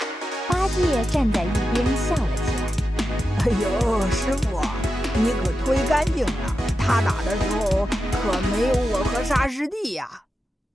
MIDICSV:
0, 0, Header, 1, 4, 480
1, 0, Start_track
1, 0, Tempo, 410959
1, 610, Time_signature, 4, 2, 24, 8
1, 11070, End_track
2, 0, Start_track
2, 0, Title_t, "Supersaw synth"
2, 0, Program_c, 0, 81
2, 9, Note_on_c, 0, 63, 91
2, 10, Note_on_c, 0, 61, 98
2, 10, Note_on_c, 0, 66, 91
2, 10, Note_on_c, 0, 70, 92
2, 10, Note_on_c, 0, 78, 107
2, 131, Note_off_c, 0, 61, 0
2, 131, Note_off_c, 0, 63, 0
2, 131, Note_off_c, 0, 66, 0
2, 131, Note_off_c, 0, 70, 0
2, 131, Note_off_c, 0, 78, 0
2, 250, Note_on_c, 0, 61, 89
2, 250, Note_on_c, 0, 63, 81
2, 250, Note_on_c, 0, 66, 85
2, 250, Note_on_c, 0, 70, 81
2, 250, Note_on_c, 0, 80, 99
2, 341, Note_off_c, 0, 61, 0
2, 341, Note_off_c, 0, 63, 0
2, 341, Note_off_c, 0, 66, 0
2, 341, Note_off_c, 0, 70, 0
2, 341, Note_off_c, 0, 80, 0
2, 368, Note_on_c, 0, 61, 101
2, 368, Note_on_c, 0, 63, 92
2, 368, Note_on_c, 0, 66, 94
2, 368, Note_on_c, 0, 80, 112
2, 369, Note_on_c, 0, 70, 93
2, 580, Note_off_c, 0, 61, 0
2, 580, Note_off_c, 0, 63, 0
2, 580, Note_off_c, 0, 66, 0
2, 580, Note_off_c, 0, 70, 0
2, 580, Note_off_c, 0, 80, 0
2, 609, Note_on_c, 0, 59, 93
2, 609, Note_on_c, 0, 63, 82
2, 609, Note_on_c, 0, 66, 81
2, 609, Note_on_c, 0, 68, 83
2, 609, Note_on_c, 0, 75, 101
2, 940, Note_off_c, 0, 59, 0
2, 941, Note_off_c, 0, 63, 0
2, 941, Note_off_c, 0, 66, 0
2, 941, Note_off_c, 0, 68, 0
2, 941, Note_off_c, 0, 75, 0
2, 969, Note_on_c, 0, 59, 87
2, 969, Note_on_c, 0, 63, 83
2, 969, Note_on_c, 0, 66, 81
2, 969, Note_on_c, 0, 68, 85
2, 969, Note_on_c, 0, 75, 101
2, 1163, Note_off_c, 0, 59, 0
2, 1163, Note_off_c, 0, 63, 0
2, 1163, Note_off_c, 0, 66, 0
2, 1163, Note_off_c, 0, 68, 0
2, 1163, Note_off_c, 0, 75, 0
2, 1328, Note_on_c, 0, 59, 83
2, 1328, Note_on_c, 0, 63, 76
2, 1328, Note_on_c, 0, 66, 75
2, 1328, Note_on_c, 0, 68, 74
2, 1328, Note_on_c, 0, 75, 88
2, 1780, Note_off_c, 0, 59, 0
2, 1780, Note_off_c, 0, 63, 0
2, 1780, Note_off_c, 0, 66, 0
2, 1780, Note_off_c, 0, 68, 0
2, 1780, Note_off_c, 0, 75, 0
2, 1809, Note_on_c, 0, 59, 77
2, 1809, Note_on_c, 0, 63, 69
2, 1809, Note_on_c, 0, 66, 70
2, 1809, Note_on_c, 0, 68, 70
2, 1809, Note_on_c, 0, 80, 85
2, 2140, Note_off_c, 0, 59, 0
2, 2140, Note_off_c, 0, 63, 0
2, 2140, Note_off_c, 0, 66, 0
2, 2141, Note_off_c, 0, 68, 0
2, 2141, Note_off_c, 0, 80, 0
2, 2169, Note_on_c, 0, 63, 86
2, 2169, Note_on_c, 0, 68, 85
2, 2170, Note_on_c, 0, 59, 89
2, 2170, Note_on_c, 0, 66, 82
2, 2170, Note_on_c, 0, 75, 103
2, 2501, Note_off_c, 0, 59, 0
2, 2501, Note_off_c, 0, 63, 0
2, 2501, Note_off_c, 0, 66, 0
2, 2501, Note_off_c, 0, 68, 0
2, 2501, Note_off_c, 0, 75, 0
2, 2530, Note_on_c, 0, 59, 93
2, 2530, Note_on_c, 0, 63, 85
2, 2530, Note_on_c, 0, 66, 85
2, 2530, Note_on_c, 0, 68, 80
2, 2530, Note_on_c, 0, 75, 99
2, 2861, Note_off_c, 0, 59, 0
2, 2861, Note_off_c, 0, 63, 0
2, 2861, Note_off_c, 0, 66, 0
2, 2861, Note_off_c, 0, 68, 0
2, 2861, Note_off_c, 0, 75, 0
2, 2890, Note_on_c, 0, 59, 90
2, 2890, Note_on_c, 0, 63, 81
2, 2890, Note_on_c, 0, 66, 82
2, 2890, Note_on_c, 0, 68, 79
2, 2890, Note_on_c, 0, 75, 101
2, 3084, Note_off_c, 0, 59, 0
2, 3084, Note_off_c, 0, 63, 0
2, 3084, Note_off_c, 0, 66, 0
2, 3084, Note_off_c, 0, 68, 0
2, 3084, Note_off_c, 0, 75, 0
2, 3249, Note_on_c, 0, 66, 74
2, 3250, Note_on_c, 0, 59, 81
2, 3250, Note_on_c, 0, 63, 74
2, 3250, Note_on_c, 0, 68, 72
2, 3250, Note_on_c, 0, 75, 89
2, 3701, Note_off_c, 0, 59, 0
2, 3701, Note_off_c, 0, 63, 0
2, 3701, Note_off_c, 0, 66, 0
2, 3701, Note_off_c, 0, 68, 0
2, 3701, Note_off_c, 0, 75, 0
2, 3730, Note_on_c, 0, 59, 77
2, 3730, Note_on_c, 0, 63, 70
2, 3730, Note_on_c, 0, 66, 69
2, 3730, Note_on_c, 0, 68, 67
2, 3730, Note_on_c, 0, 80, 84
2, 4061, Note_off_c, 0, 59, 0
2, 4061, Note_off_c, 0, 63, 0
2, 4061, Note_off_c, 0, 66, 0
2, 4061, Note_off_c, 0, 68, 0
2, 4061, Note_off_c, 0, 80, 0
2, 4090, Note_on_c, 0, 59, 90
2, 4090, Note_on_c, 0, 64, 83
2, 4090, Note_on_c, 0, 66, 82
2, 4090, Note_on_c, 0, 68, 84
2, 4090, Note_on_c, 0, 73, 98
2, 4421, Note_off_c, 0, 59, 0
2, 4421, Note_off_c, 0, 64, 0
2, 4421, Note_off_c, 0, 66, 0
2, 4421, Note_off_c, 0, 68, 0
2, 4421, Note_off_c, 0, 73, 0
2, 4450, Note_on_c, 0, 59, 91
2, 4450, Note_on_c, 0, 64, 84
2, 4450, Note_on_c, 0, 66, 84
2, 4450, Note_on_c, 0, 68, 83
2, 4450, Note_on_c, 0, 73, 103
2, 4781, Note_off_c, 0, 59, 0
2, 4781, Note_off_c, 0, 64, 0
2, 4781, Note_off_c, 0, 66, 0
2, 4781, Note_off_c, 0, 68, 0
2, 4781, Note_off_c, 0, 73, 0
2, 4809, Note_on_c, 0, 59, 86
2, 4809, Note_on_c, 0, 64, 80
2, 4809, Note_on_c, 0, 66, 82
2, 4810, Note_on_c, 0, 68, 80
2, 4810, Note_on_c, 0, 73, 98
2, 5003, Note_off_c, 0, 59, 0
2, 5003, Note_off_c, 0, 64, 0
2, 5003, Note_off_c, 0, 66, 0
2, 5004, Note_off_c, 0, 68, 0
2, 5004, Note_off_c, 0, 73, 0
2, 5170, Note_on_c, 0, 59, 81
2, 5170, Note_on_c, 0, 64, 76
2, 5170, Note_on_c, 0, 66, 73
2, 5170, Note_on_c, 0, 68, 73
2, 5170, Note_on_c, 0, 73, 90
2, 5621, Note_off_c, 0, 59, 0
2, 5621, Note_off_c, 0, 64, 0
2, 5621, Note_off_c, 0, 66, 0
2, 5621, Note_off_c, 0, 68, 0
2, 5621, Note_off_c, 0, 73, 0
2, 5649, Note_on_c, 0, 59, 75
2, 5649, Note_on_c, 0, 64, 68
2, 5649, Note_on_c, 0, 66, 71
2, 5649, Note_on_c, 0, 68, 69
2, 5649, Note_on_c, 0, 76, 82
2, 5981, Note_off_c, 0, 59, 0
2, 5981, Note_off_c, 0, 64, 0
2, 5981, Note_off_c, 0, 66, 0
2, 5981, Note_off_c, 0, 68, 0
2, 5981, Note_off_c, 0, 76, 0
2, 6010, Note_on_c, 0, 59, 93
2, 6010, Note_on_c, 0, 64, 81
2, 6010, Note_on_c, 0, 66, 84
2, 6010, Note_on_c, 0, 68, 84
2, 6010, Note_on_c, 0, 73, 99
2, 6341, Note_off_c, 0, 59, 0
2, 6341, Note_off_c, 0, 64, 0
2, 6341, Note_off_c, 0, 66, 0
2, 6341, Note_off_c, 0, 68, 0
2, 6341, Note_off_c, 0, 73, 0
2, 6370, Note_on_c, 0, 64, 85
2, 6370, Note_on_c, 0, 66, 82
2, 6370, Note_on_c, 0, 68, 80
2, 6370, Note_on_c, 0, 73, 102
2, 6701, Note_off_c, 0, 64, 0
2, 6701, Note_off_c, 0, 66, 0
2, 6701, Note_off_c, 0, 68, 0
2, 6701, Note_off_c, 0, 73, 0
2, 6730, Note_on_c, 0, 64, 82
2, 6730, Note_on_c, 0, 66, 81
2, 6730, Note_on_c, 0, 68, 83
2, 6730, Note_on_c, 0, 73, 100
2, 6731, Note_on_c, 0, 59, 91
2, 6924, Note_off_c, 0, 59, 0
2, 6924, Note_off_c, 0, 64, 0
2, 6924, Note_off_c, 0, 66, 0
2, 6924, Note_off_c, 0, 68, 0
2, 6924, Note_off_c, 0, 73, 0
2, 7090, Note_on_c, 0, 59, 82
2, 7090, Note_on_c, 0, 64, 76
2, 7090, Note_on_c, 0, 66, 73
2, 7090, Note_on_c, 0, 68, 75
2, 7090, Note_on_c, 0, 73, 89
2, 7541, Note_off_c, 0, 59, 0
2, 7541, Note_off_c, 0, 64, 0
2, 7541, Note_off_c, 0, 66, 0
2, 7541, Note_off_c, 0, 68, 0
2, 7541, Note_off_c, 0, 73, 0
2, 7689, Note_on_c, 0, 66, 90
2, 7689, Note_on_c, 0, 75, 108
2, 7690, Note_on_c, 0, 59, 99
2, 7690, Note_on_c, 0, 64, 90
2, 7690, Note_on_c, 0, 68, 91
2, 7811, Note_off_c, 0, 59, 0
2, 7811, Note_off_c, 0, 64, 0
2, 7811, Note_off_c, 0, 66, 0
2, 7811, Note_off_c, 0, 68, 0
2, 7811, Note_off_c, 0, 75, 0
2, 7930, Note_on_c, 0, 59, 90
2, 7930, Note_on_c, 0, 64, 80
2, 7930, Note_on_c, 0, 66, 83
2, 7930, Note_on_c, 0, 68, 81
2, 7930, Note_on_c, 0, 76, 97
2, 8021, Note_off_c, 0, 59, 0
2, 8021, Note_off_c, 0, 64, 0
2, 8021, Note_off_c, 0, 66, 0
2, 8021, Note_off_c, 0, 68, 0
2, 8021, Note_off_c, 0, 76, 0
2, 8050, Note_on_c, 0, 59, 101
2, 8050, Note_on_c, 0, 64, 94
2, 8050, Note_on_c, 0, 66, 94
2, 8050, Note_on_c, 0, 68, 93
2, 8050, Note_on_c, 0, 76, 108
2, 8261, Note_off_c, 0, 59, 0
2, 8261, Note_off_c, 0, 64, 0
2, 8261, Note_off_c, 0, 66, 0
2, 8261, Note_off_c, 0, 68, 0
2, 8261, Note_off_c, 0, 76, 0
2, 8290, Note_on_c, 0, 59, 92
2, 8290, Note_on_c, 0, 63, 85
2, 8290, Note_on_c, 0, 64, 86
2, 8290, Note_on_c, 0, 75, 99
2, 8621, Note_off_c, 0, 59, 0
2, 8621, Note_off_c, 0, 63, 0
2, 8621, Note_off_c, 0, 64, 0
2, 8621, Note_off_c, 0, 75, 0
2, 8650, Note_on_c, 0, 59, 90
2, 8650, Note_on_c, 0, 63, 82
2, 8650, Note_on_c, 0, 64, 83
2, 8650, Note_on_c, 0, 68, 83
2, 8650, Note_on_c, 0, 75, 97
2, 8844, Note_off_c, 0, 59, 0
2, 8844, Note_off_c, 0, 63, 0
2, 8844, Note_off_c, 0, 64, 0
2, 8844, Note_off_c, 0, 68, 0
2, 8844, Note_off_c, 0, 75, 0
2, 9009, Note_on_c, 0, 59, 84
2, 9009, Note_on_c, 0, 63, 74
2, 9009, Note_on_c, 0, 64, 75
2, 9009, Note_on_c, 0, 68, 73
2, 9009, Note_on_c, 0, 75, 90
2, 9460, Note_off_c, 0, 75, 0
2, 9461, Note_off_c, 0, 59, 0
2, 9461, Note_off_c, 0, 63, 0
2, 9461, Note_off_c, 0, 64, 0
2, 9461, Note_off_c, 0, 68, 0
2, 9489, Note_on_c, 0, 63, 70
2, 9489, Note_on_c, 0, 78, 86
2, 9490, Note_on_c, 0, 59, 74
2, 9490, Note_on_c, 0, 64, 70
2, 9490, Note_on_c, 0, 68, 71
2, 9821, Note_off_c, 0, 59, 0
2, 9821, Note_off_c, 0, 63, 0
2, 9821, Note_off_c, 0, 64, 0
2, 9821, Note_off_c, 0, 68, 0
2, 9821, Note_off_c, 0, 78, 0
2, 9849, Note_on_c, 0, 59, 92
2, 9849, Note_on_c, 0, 63, 86
2, 9849, Note_on_c, 0, 64, 82
2, 9849, Note_on_c, 0, 68, 82
2, 9849, Note_on_c, 0, 75, 98
2, 10180, Note_off_c, 0, 59, 0
2, 10180, Note_off_c, 0, 63, 0
2, 10180, Note_off_c, 0, 68, 0
2, 10180, Note_off_c, 0, 75, 0
2, 10181, Note_off_c, 0, 64, 0
2, 10208, Note_on_c, 0, 59, 91
2, 10208, Note_on_c, 0, 63, 84
2, 10209, Note_on_c, 0, 64, 84
2, 10209, Note_on_c, 0, 68, 84
2, 10209, Note_on_c, 0, 75, 100
2, 10540, Note_off_c, 0, 59, 0
2, 10540, Note_off_c, 0, 63, 0
2, 10540, Note_off_c, 0, 64, 0
2, 10540, Note_off_c, 0, 68, 0
2, 10540, Note_off_c, 0, 75, 0
2, 10569, Note_on_c, 0, 59, 90
2, 10569, Note_on_c, 0, 63, 79
2, 10569, Note_on_c, 0, 64, 81
2, 10569, Note_on_c, 0, 68, 82
2, 10569, Note_on_c, 0, 75, 95
2, 10763, Note_off_c, 0, 59, 0
2, 10763, Note_off_c, 0, 63, 0
2, 10763, Note_off_c, 0, 64, 0
2, 10763, Note_off_c, 0, 68, 0
2, 10763, Note_off_c, 0, 75, 0
2, 10929, Note_on_c, 0, 59, 83
2, 10929, Note_on_c, 0, 75, 93
2, 10930, Note_on_c, 0, 63, 77
2, 10930, Note_on_c, 0, 64, 75
2, 10930, Note_on_c, 0, 68, 74
2, 11070, Note_off_c, 0, 59, 0
2, 11070, Note_off_c, 0, 63, 0
2, 11070, Note_off_c, 0, 64, 0
2, 11070, Note_off_c, 0, 68, 0
2, 11070, Note_off_c, 0, 75, 0
2, 11070, End_track
3, 0, Start_track
3, 0, Title_t, "808-style bass"
3, 0, Program_c, 1, 38
3, 609, Note_on_c, 1, 32, 103
3, 945, Note_off_c, 1, 32, 0
3, 971, Note_on_c, 1, 32, 99
3, 1306, Note_off_c, 1, 32, 0
3, 1329, Note_on_c, 1, 32, 99
3, 1785, Note_off_c, 1, 32, 0
3, 1810, Note_on_c, 1, 32, 98
3, 2146, Note_off_c, 1, 32, 0
3, 2170, Note_on_c, 1, 32, 99
3, 2505, Note_off_c, 1, 32, 0
3, 2529, Note_on_c, 1, 32, 99
3, 2865, Note_off_c, 1, 32, 0
3, 2890, Note_on_c, 1, 32, 97
3, 3226, Note_off_c, 1, 32, 0
3, 3249, Note_on_c, 1, 32, 97
3, 3730, Note_on_c, 1, 44, 95
3, 3747, Note_off_c, 1, 32, 0
3, 4090, Note_on_c, 1, 30, 100
3, 4107, Note_off_c, 1, 44, 0
3, 4426, Note_off_c, 1, 30, 0
3, 4449, Note_on_c, 1, 30, 99
3, 4786, Note_off_c, 1, 30, 0
3, 4810, Note_on_c, 1, 30, 101
3, 5146, Note_off_c, 1, 30, 0
3, 5169, Note_on_c, 1, 30, 100
3, 5625, Note_off_c, 1, 30, 0
3, 5649, Note_on_c, 1, 30, 98
3, 5986, Note_off_c, 1, 30, 0
3, 6009, Note_on_c, 1, 30, 97
3, 6345, Note_off_c, 1, 30, 0
3, 6369, Note_on_c, 1, 30, 104
3, 6705, Note_off_c, 1, 30, 0
3, 6729, Note_on_c, 1, 30, 95
3, 7065, Note_off_c, 1, 30, 0
3, 7089, Note_on_c, 1, 30, 97
3, 7665, Note_off_c, 1, 30, 0
3, 7690, Note_on_c, 1, 30, 102
3, 7906, Note_off_c, 1, 30, 0
3, 7930, Note_on_c, 1, 42, 97
3, 8026, Note_off_c, 1, 42, 0
3, 8050, Note_on_c, 1, 42, 101
3, 8289, Note_on_c, 1, 28, 104
3, 8306, Note_off_c, 1, 42, 0
3, 8625, Note_off_c, 1, 28, 0
3, 8650, Note_on_c, 1, 28, 94
3, 8985, Note_off_c, 1, 28, 0
3, 9009, Note_on_c, 1, 28, 98
3, 9465, Note_off_c, 1, 28, 0
3, 9490, Note_on_c, 1, 28, 97
3, 9826, Note_off_c, 1, 28, 0
3, 9850, Note_on_c, 1, 28, 101
3, 10186, Note_off_c, 1, 28, 0
3, 10209, Note_on_c, 1, 28, 101
3, 10545, Note_off_c, 1, 28, 0
3, 10570, Note_on_c, 1, 28, 98
3, 10905, Note_off_c, 1, 28, 0
3, 10929, Note_on_c, 1, 28, 96
3, 11070, Note_off_c, 1, 28, 0
3, 11070, End_track
4, 0, Start_track
4, 0, Title_t, "Drums"
4, 9, Note_on_c, 9, 39, 101
4, 126, Note_off_c, 9, 39, 0
4, 609, Note_on_c, 9, 36, 121
4, 610, Note_on_c, 9, 42, 86
4, 610, Note_on_c, 9, 49, 108
4, 726, Note_off_c, 9, 36, 0
4, 726, Note_off_c, 9, 42, 0
4, 726, Note_off_c, 9, 49, 0
4, 849, Note_on_c, 9, 42, 71
4, 966, Note_off_c, 9, 42, 0
4, 1089, Note_on_c, 9, 42, 86
4, 1206, Note_off_c, 9, 42, 0
4, 1210, Note_on_c, 9, 42, 52
4, 1269, Note_off_c, 9, 42, 0
4, 1269, Note_on_c, 9, 42, 67
4, 1329, Note_off_c, 9, 42, 0
4, 1329, Note_on_c, 9, 36, 109
4, 1329, Note_on_c, 9, 42, 72
4, 1445, Note_off_c, 9, 36, 0
4, 1446, Note_off_c, 9, 42, 0
4, 1569, Note_on_c, 9, 38, 126
4, 1569, Note_on_c, 9, 42, 86
4, 1686, Note_off_c, 9, 38, 0
4, 1686, Note_off_c, 9, 42, 0
4, 1810, Note_on_c, 9, 42, 74
4, 1926, Note_off_c, 9, 42, 0
4, 2049, Note_on_c, 9, 40, 79
4, 2049, Note_on_c, 9, 42, 85
4, 2166, Note_off_c, 9, 40, 0
4, 2166, Note_off_c, 9, 42, 0
4, 2290, Note_on_c, 9, 46, 61
4, 2407, Note_off_c, 9, 46, 0
4, 2529, Note_on_c, 9, 36, 126
4, 2530, Note_on_c, 9, 42, 86
4, 2646, Note_off_c, 9, 36, 0
4, 2647, Note_off_c, 9, 42, 0
4, 2770, Note_on_c, 9, 42, 66
4, 2887, Note_off_c, 9, 42, 0
4, 3010, Note_on_c, 9, 42, 85
4, 3127, Note_off_c, 9, 42, 0
4, 3130, Note_on_c, 9, 42, 51
4, 3190, Note_off_c, 9, 42, 0
4, 3190, Note_on_c, 9, 42, 66
4, 3249, Note_on_c, 9, 36, 111
4, 3250, Note_off_c, 9, 42, 0
4, 3250, Note_on_c, 9, 42, 71
4, 3366, Note_off_c, 9, 36, 0
4, 3367, Note_off_c, 9, 42, 0
4, 3490, Note_on_c, 9, 38, 127
4, 3490, Note_on_c, 9, 42, 84
4, 3607, Note_off_c, 9, 38, 0
4, 3607, Note_off_c, 9, 42, 0
4, 3729, Note_on_c, 9, 36, 63
4, 3730, Note_on_c, 9, 42, 69
4, 3846, Note_off_c, 9, 36, 0
4, 3847, Note_off_c, 9, 42, 0
4, 3969, Note_on_c, 9, 36, 112
4, 3970, Note_on_c, 9, 42, 84
4, 4086, Note_off_c, 9, 36, 0
4, 4087, Note_off_c, 9, 42, 0
4, 4210, Note_on_c, 9, 46, 60
4, 4327, Note_off_c, 9, 46, 0
4, 4449, Note_on_c, 9, 36, 127
4, 4450, Note_on_c, 9, 42, 81
4, 4566, Note_off_c, 9, 36, 0
4, 4567, Note_off_c, 9, 42, 0
4, 4689, Note_on_c, 9, 42, 67
4, 4806, Note_off_c, 9, 42, 0
4, 4930, Note_on_c, 9, 42, 77
4, 5047, Note_off_c, 9, 42, 0
4, 5050, Note_on_c, 9, 42, 49
4, 5111, Note_off_c, 9, 42, 0
4, 5111, Note_on_c, 9, 42, 65
4, 5169, Note_on_c, 9, 36, 113
4, 5170, Note_off_c, 9, 42, 0
4, 5170, Note_on_c, 9, 42, 68
4, 5286, Note_off_c, 9, 36, 0
4, 5287, Note_off_c, 9, 42, 0
4, 5410, Note_on_c, 9, 38, 127
4, 5410, Note_on_c, 9, 42, 80
4, 5527, Note_off_c, 9, 38, 0
4, 5527, Note_off_c, 9, 42, 0
4, 5649, Note_on_c, 9, 42, 65
4, 5766, Note_off_c, 9, 42, 0
4, 5889, Note_on_c, 9, 40, 82
4, 5889, Note_on_c, 9, 42, 81
4, 6006, Note_off_c, 9, 40, 0
4, 6006, Note_off_c, 9, 42, 0
4, 6129, Note_on_c, 9, 46, 61
4, 6246, Note_off_c, 9, 46, 0
4, 6369, Note_on_c, 9, 36, 124
4, 6369, Note_on_c, 9, 42, 77
4, 6486, Note_off_c, 9, 36, 0
4, 6486, Note_off_c, 9, 42, 0
4, 6609, Note_on_c, 9, 42, 64
4, 6726, Note_off_c, 9, 42, 0
4, 6850, Note_on_c, 9, 42, 80
4, 6966, Note_off_c, 9, 42, 0
4, 6970, Note_on_c, 9, 42, 48
4, 7030, Note_off_c, 9, 42, 0
4, 7030, Note_on_c, 9, 42, 63
4, 7089, Note_on_c, 9, 36, 110
4, 7090, Note_off_c, 9, 42, 0
4, 7090, Note_on_c, 9, 42, 65
4, 7206, Note_off_c, 9, 36, 0
4, 7207, Note_off_c, 9, 42, 0
4, 7330, Note_on_c, 9, 38, 127
4, 7330, Note_on_c, 9, 42, 80
4, 7447, Note_off_c, 9, 38, 0
4, 7447, Note_off_c, 9, 42, 0
4, 7569, Note_on_c, 9, 36, 64
4, 7570, Note_on_c, 9, 42, 63
4, 7685, Note_off_c, 9, 36, 0
4, 7687, Note_off_c, 9, 42, 0
4, 7809, Note_on_c, 9, 36, 111
4, 7810, Note_on_c, 9, 42, 78
4, 7925, Note_off_c, 9, 36, 0
4, 7927, Note_off_c, 9, 42, 0
4, 8050, Note_on_c, 9, 46, 59
4, 8167, Note_off_c, 9, 46, 0
4, 8289, Note_on_c, 9, 36, 121
4, 8290, Note_on_c, 9, 42, 79
4, 8290, Note_on_c, 9, 57, 52
4, 8405, Note_off_c, 9, 36, 0
4, 8407, Note_off_c, 9, 42, 0
4, 8407, Note_off_c, 9, 57, 0
4, 8529, Note_on_c, 9, 42, 66
4, 8646, Note_off_c, 9, 42, 0
4, 8769, Note_on_c, 9, 42, 76
4, 8886, Note_off_c, 9, 42, 0
4, 8890, Note_on_c, 9, 42, 49
4, 8949, Note_off_c, 9, 42, 0
4, 8949, Note_on_c, 9, 42, 65
4, 9009, Note_off_c, 9, 42, 0
4, 9009, Note_on_c, 9, 36, 107
4, 9009, Note_on_c, 9, 42, 62
4, 9125, Note_off_c, 9, 36, 0
4, 9126, Note_off_c, 9, 42, 0
4, 9249, Note_on_c, 9, 38, 124
4, 9249, Note_on_c, 9, 42, 79
4, 9366, Note_off_c, 9, 38, 0
4, 9366, Note_off_c, 9, 42, 0
4, 9490, Note_on_c, 9, 42, 65
4, 9606, Note_off_c, 9, 42, 0
4, 9730, Note_on_c, 9, 40, 87
4, 9730, Note_on_c, 9, 42, 79
4, 9846, Note_off_c, 9, 40, 0
4, 9846, Note_off_c, 9, 42, 0
4, 9969, Note_on_c, 9, 46, 63
4, 10086, Note_off_c, 9, 46, 0
4, 10209, Note_on_c, 9, 36, 114
4, 10209, Note_on_c, 9, 42, 80
4, 10209, Note_on_c, 9, 57, 48
4, 10326, Note_off_c, 9, 36, 0
4, 10326, Note_off_c, 9, 42, 0
4, 10326, Note_off_c, 9, 57, 0
4, 10449, Note_on_c, 9, 42, 67
4, 10566, Note_off_c, 9, 42, 0
4, 10689, Note_on_c, 9, 42, 80
4, 10806, Note_off_c, 9, 42, 0
4, 10810, Note_on_c, 9, 42, 49
4, 10870, Note_off_c, 9, 42, 0
4, 10870, Note_on_c, 9, 42, 66
4, 10929, Note_on_c, 9, 36, 104
4, 10930, Note_off_c, 9, 42, 0
4, 10930, Note_on_c, 9, 42, 67
4, 11046, Note_off_c, 9, 36, 0
4, 11047, Note_off_c, 9, 42, 0
4, 11070, End_track
0, 0, End_of_file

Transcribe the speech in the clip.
八戒站在一边笑了起来。哎呦，师傅，你可忒干净了！他打的时候可没有我和沙师弟呀。